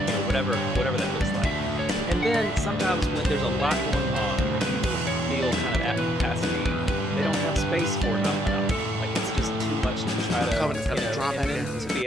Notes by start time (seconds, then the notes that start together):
Already playing: G2 D5
0.07 G2 D3 G3, snare, crash
0.30 G2 D3 G3 C#5, kick, snare
0.52 G2 D3 G3 C#5, crash
0.75 G2 D3 G3 C#5, kick
0.98 G2 D3 G3 B4, snare, crash
1.21 A1 G2 D3 G3 D5, kick
1.33 snare
1.44 D2 D3 A3 D4 E5, kick, crash
1.67 D3 A3 D4
1.79 C#5
1.89 D3 A3 D4 D5, snare, crash
2.11 D3 A3 D4, kick
2.23 F#5
2.34 D3 A3 D4 E5, crash
2.57 D2 D3 A3 D4, kick
2.79 D3 A3 D4 B4, snare, crash
3.02 D2 D3 A3 D4, kick
3.15 snare
3.25 C2 C3 G3 C4 C5, kick, crash
3.48 C3 G3 C4
3.60 E5
3.70 C3 G3 C4, snare, crash
3.93 C2 C3 G3 C4 C5, kick, snare
4.15 C3 G3 C4 C5, crash
4.38 D2 C3 G3 C4, kick
4.60 C3 G3 C4 B4, snare, crash
4.83 E2 B2 E3 B4, kick, crash
4.96 snare
5.06 E2 B2 E3 C#5, crash
5.29 E2 B2 E3
5.42 D5
5.52 E2 B2 E3 E5, snare, crash
5.74 E2 B2 E3, kick
5.88 C#5
5.96 E2 B2 E3 B4, crash
6.20 E2 B2 E3, kick
6.43 E2 B2 E3 B4, snare, crash
6.65 E2 B2 E3 B4, kick
6.88 G2 D3 G3 B4, kick, crash
7.12 G2 D3 G3
7.22 D5
7.33 G2 D3 G3, snare, crash
7.56 G2 D3 G3 B4, kick
7.79 G2 D3 G3 B4, crash
8.02 G2 D3 G3 D5, kick
8.24 G2 D3 G3, snare, crash
8.47 G2 D3 G3 D5, kick
8.69 A2 E3 A3 A4, kick, crash
8.93 A2 E3 A3
9.15 A2 E3 A3, snare, crash
9.38 A2 E3 A3, kick, snare
9.60 A2 E3 A3, crash
9.83 A2 E3 A3, kick
10.07 A2 E3 A3, snare
10.18 snare
10.30 E2 A2 E3 A3, snare
10.41 snare
10.52 D2 E5, kick, open hi-hat
10.74 C#5, open hi-hat
10.86 D2, kick
10.97 D5, snare, open hi-hat
11.20 C#5, open hi-hat
11.43 D2 B4, kick, open hi-hat
11.66 open hi-hat
11.89 A4, snare, open hi-hat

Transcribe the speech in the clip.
you know whatever whatever that looks like, and then sometimes when there's a lot going on and people feel kind of at capacity. They don't have space for non-monogamy. Like it's just too much to try to, Covenant's gotta you be know, drawn and back then in. to be